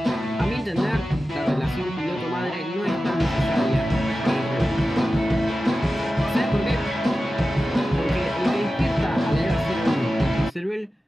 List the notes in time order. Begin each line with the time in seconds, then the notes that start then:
0.04 A2 A3, snare, open hi-hat, tambourine
0.14 snare
0.23 open hi-hat
0.40 D3 D4, kick, open hi-hat
0.58 muted overdriven electric guitar stroke, open hi-hat
0.76 D3, snare, open hi-hat, tambourine
0.93 F#3 F#4, kick, open hi-hat
1.11 D3, kick, open hi-hat
1.29 E3 E4, open hi-hat
1.46 D3, snare, open hi-hat, tambourine
1.63 B2 B3, kick, open hi-hat
1.80 F#3 F#4
1.97 D3 D4
2.16 B2 B3
2.51 F#3 F#4
2.86 E3 E4, snare
3.04 snare
3.20 A2 E3 A3 C#4, kick, crash
3.25 E4
3.37 E5, kick, tambourine, crash
3.47 tambourine
3.55 snare, tambourine, crash
3.73 kick, tambourine, crash
3.90 kick, crash
3.95 C#5
4.02 tambourine
4.07 E3 A3 C#4 E4, tambourine, crash
4.12 A2 E5
4.25 A2 E3 A3 C#4 C#5, snare, tambourine, crash
4.29 E4
4.37 tambourine
4.42 crash
4.58 A2 E3 A3, kick, crash
4.63 C#4 E4 A4
4.78 kick, tambourine, crash
4.88 snare, tambourine
4.95 B4, snare, tambourine, crash
5.07 tambourine
5.13 A4, kick, tambourine, crash
5.24 tambourine
5.30 kick, crash
5.42 tambourine
5.47 E3 A3 C#4 E4, tambourine, crash
5.52 A2
5.64 A2 E3 A3, snare, tambourine, crash
5.68 C#4 E4
5.76 tambourine
5.81 C#3 G#3 C#4, kick, crash
5.86 E4
6.00 crash
6.17 kick, tambourine, crash
6.21 E5
6.27 tambourine
6.33 snare, tambourine, crash
6.52 kick, tambourine, crash
6.60 tambourine
6.68 C#3 G#3 C#4, kick, crash
6.73 E4 C#5
6.77 tambourine
6.85 G#3 C#4 E4, tambourine, crash
6.90 C#3 E5
7.04 snare, tambourine, crash
7.08 C#5
7.14 tambourine
7.19 C#3 G#3 C#4, crash
7.24 E4
7.38 kick, tambourine, crash
7.43 A4
7.49 tambourine
7.56 kick, tambourine, crash
7.67 snare
7.74 B4, snare, tambourine, crash
7.85 tambourine
7.91 C#5, kick, tambourine, crash
8.03 tambourine
8.08 C#3 G#3 C#4, kick, tambourine, crash
8.13 E4
8.20 tambourine
8.26 G#3 C#4 E4, tambourine, crash
8.31 C#3
8.37 tambourine
8.44 E5, snare, tambourine, crash
8.56 tambourine
8.61 G5, tambourine, crash
8.73 tambourine
8.79 A2 E3 A3, kick, crash
8.83 C#4 E4
8.96 kick, tambourine, crash
9.01 E5
9.07 snare, tambourine
9.15 snare, tambourine, crash
9.32 kick, tambourine, crash
9.44 tambourine
9.50 C#5, kick, crash
9.62 tambourine
9.66 A3 C#4 E4, crash
9.70 A2 E3 E5, tambourine
9.84 A2 E3 A3 C#4, snare, crash
9.88 E4 C#5, tambourine
9.97 tambourine
10.03 crash
10.19 A2 E3 A3 A4, kick, crash
10.24 C#4 E4
10.37 kick, crash
10.48 snare, tambourine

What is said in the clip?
A mi entender, la relación piloto-madre no es tan necesaria para el rebuild. ¿Sabes por qué? Porque el que despierta a la EVA 01 contra Cervel